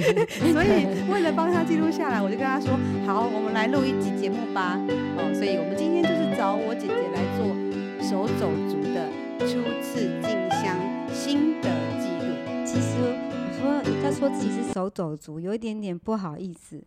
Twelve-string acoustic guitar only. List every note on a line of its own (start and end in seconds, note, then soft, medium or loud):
0.39 0.68 G2 medium
0.39 0.69 D3 medium
0.39 0.69 G3 medium
0.39 0.69 B3 medium
0.39 0.69 D4 medium
0.39 0.68 G4 medium
0.69 0.97 G3 soft
0.69 0.97 B3 soft
0.69 0.97 D4 soft
0.69 0.97 G4 soft
0.98 1.26 G3 medium
0.98 1.26 B3 medium
0.98 1.26 D4 medium
0.98 1.24 G4 medium
1.25 1.53 G3 soft
1.25 1.53 B3 soft
1.25 1.54 D4 soft
1.25 1.53 G4 soft
1.53 1.81 G2 medium
1.53 1.82 D3 medium
1.53 1.82 G3 medium
1.53 1.82 B3 medium
1.53 1.81 D4 medium
1.53 1.80 G4 medium
1.81 2.09 G3 soft
1.81 2.08 B3 soft
1.81 2.09 D4 medium
1.81 2.10 G4 soft
2.10 2.38 G3 medium
2.10 2.38 B3 soft
2.10 2.38 D4 medium
2.10 2.37 G4 medium
2.38 2.65 G3 soft
2.38 2.66 B3 soft
2.38 2.65 D4 soft
2.38 2.66 G4 soft
2.65 2.94 G2 medium
2.65 2.94 D3 medium
2.65 2.94 G3 medium
2.65 2.94 B3 medium
2.65 2.93 D4 medium
2.65 2.92 G4 medium
2.93 3.19 G3 soft
2.93 3.19 B3 soft
2.93 3.20 D4 soft
2.93 3.22 G4 soft
3.20 3.49 G3 medium
3.20 3.48 B3 medium
3.20 3.47 D4 medium
3.20 3.47 G4 medium
3.48 3.74 G3 soft
3.48 3.75 B3 soft
3.48 3.76 D4 soft
3.48 3.76 G4 medium
3.75 4.05 G2 medium
3.75 4.05 D3 medium
3.75 4.05 G3 medium
3.75 4.03 B3 medium
3.75 4.03 D4 medium
3.75 4.02 G4 medium
4.03 4.31 G3 soft
4.03 4.33 B3 soft
4.03 4.33 D4 medium
4.03 4.33 G4 medium
4.32 4.62 G3 medium
4.32 4.61 B3 medium
4.32 4.60 D4 medium
4.32 4.60 G4 medium
4.61 4.90 G3 soft
4.61 4.89 B3 soft
4.61 4.90 D4 soft
4.61 4.90 G4 soft
4.90 5.18 G2 medium
4.90 5.18 D3 medium
4.90 5.19 G3 medium
4.90 5.19 B3 medium
4.90 5.18 D4 medium
4.90 5.17 G4 medium
5.18 5.44 G3 soft
5.18 5.45 B3 soft
5.18 5.46 D4 soft
5.18 5.47 G4 soft
5.45 5.74 G3 medium
5.45 5.75 B3 medium
5.45 5.74 D4 medium
5.45 5.73 G4 medium
5.75 6.02 G3 soft
5.75 6.03 B3 soft
5.75 6.03 D4 soft
5.75 6.03 G4 soft
6.03 6.31 G2 medium
6.03 6.31 D3 medium
6.03 6.31 G3 medium
6.03 6.31 B3 medium
6.03 6.31 D4 medium
6.03 6.30 G4 medium
6.32 6.58 G3 soft
6.32 6.59 B3 soft
6.32 6.59 D4 soft
6.32 6.59 G4 soft
6.59 6.87 G3 soft
6.59 6.88 B3 medium
6.59 6.88 D4 soft
6.59 6.87 G4 medium
6.88 7.14 G3 soft
6.88 7.15 B3 soft
6.88 7.15 D4 soft
6.88 7.15 G4 soft
7.15 7.43 G2 medium
7.15 7.43 D3 medium
7.15 7.43 G3 medium
7.15 7.43 B3 medium
7.15 7.43 D4 medium
7.15 7.42 G4 medium
7.44 7.70 G3 soft
7.44 7.70 B3 soft
7.44 7.72 D4 soft
7.44 7.71 G4 soft
7.71 7.99 G3 medium
7.71 7.99 B3 medium
7.71 7.98 D4 medium
7.71 7.98 G4 medium
7.99 8.26 G3 soft
7.99 8.27 B3 soft
7.99 8.27 D4 medium
7.99 8.27 G4 soft
8.27 8.55 G2 medium
8.27 8.55 D3 medium
8.27 8.55 G3 medium
8.27 8.54 B3 medium
8.27 8.54 D4 medium
8.27 8.53 G4 medium
8.54 8.81 G3 soft
8.54 8.83 B3 soft
8.54 8.83 D4 medium
8.54 8.83 G4 medium
8.82 9.10 G3 medium
8.82 9.11 B3 medium
8.82 9.12 D4 medium
8.82 9.10 G4 medium
9.11 9.39 B3 soft
9.11 9.39 C#4 soft
9.11 9.39 E4 soft
9.39 9.67 A2 medium
9.39 9.67 E3 medium
9.39 9.67 B3 medium
9.39 9.67 C#4 medium
9.39 9.66 E4 medium
9.68 9.94 B3 soft
9.68 9.95 C#4 soft
9.68 9.95 E4 soft
9.94 10.22 E3 medium
9.94 10.23 B3 medium
9.94 10.24 C#4 medium
9.94 10.22 E4 medium
10.24 10.51 B3 soft
10.24 10.52 C#4 soft
10.24 10.51 E4 soft
10.52 10.79 A2 medium
10.52 10.79 E3 medium
10.52 10.79 B3 medium
10.52 10.79 C#4 medium
10.52 10.78 E4 medium
10.79 11.07 B3 soft
10.79 11.07 C#4 soft
10.79 11.07 E4 soft
11.08 11.35 E3 medium
11.08 11.35 B3 medium
11.08 11.35 C#4 medium
11.08 11.34 E4 medium
11.35 11.62 B3 soft
11.35 11.63 C#4 soft
11.35 11.63 E4 soft
11.63 11.90 A2 medium
11.63 11.90 E3 medium
11.63 11.90 B3 medium
11.63 11.90 C#4 medium
11.63 11.89 E4 loud
11.90 12.19 B3 soft
11.90 12.19 C#4 soft
11.90 12.18 E4 medium
12.19 12.47 E3 medium
12.19 12.47 B3 medium
12.19 12.46 C#4 medium
12.19 12.45 E4 medium
12.46 12.74 B3 soft
12.46 12.74 C#4 soft
12.46 12.74 E4 medium
12.73 13.02 A2 medium
12.73 13.02 E3 medium
12.73 13.02 B3 medium
12.73 13.03 C#4 medium
12.73 13.02 E4 medium
13.03 13.30 B3 soft
13.03 13.30 C#4 medium
13.03 13.31 E4 soft
13.30 13.58 E3 medium
13.30 13.58 B3 medium
13.30 13.58 C#4 medium
13.30 13.56 E4 medium
13.57 13.84 B3 soft
13.57 13.86 C#4 soft
13.57 13.85 E4 soft
13.84 14.13 G2 medium
13.84 14.13 D3 medium
13.84 14.14 G3 medium
13.84 14.13 B3 medium
13.84 14.13 D4 loud
13.84 14.12 G4 medium
14.13 14.38 G3 soft
14.13 14.39 B3 medium
14.13 14.40 D4 soft
14.13 14.40 G4 medium
14.39 14.68 G3 medium
14.39 14.69 B3 medium
14.39 14.68 D4 medium
14.39 14.66 G4 medium
14.67 14.73 B3 soft
14.67 14.73 D4 medium
14.67 14.73 G4 medium